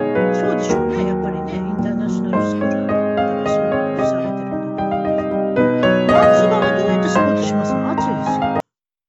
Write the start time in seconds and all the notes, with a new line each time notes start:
Already playing: B2 G#3 D#4 G#4 C#5 D#5 F5
0.15 F#3 B4
0.43 D#4
0.69 D#2 F#4 A#4
0.96 F#3
1.23 D#3
1.51 F#3
1.79 A#2
2.06 F#3
2.33 G#2 D#4 C5
2.61 C4 C#5
2.89 G#3 D#5
3.17 C4 F5
3.45 D#3 D#5
3.71 C4 C#5
3.98 C3 G4 D#5
4.24 G3
4.51 D#4
4.78 G3 G5
4.91 F5
5.05 D#4 D#5
5.18 D#5
5.31 G3
5.56 B2 D#4 B4
5.83 F#3 C#5
6.09 G#3 D#5
6.15 F5
6.22 D#5
6.36 F#3
6.62 G#3 C#5
6.88 F#3
7.15 G#2 D#4 C5
7.42 D#3
7.69 C4
7.98 D#3 A#5
8.26 C4 G#5
8.42 F5
8.55 D#3 D#5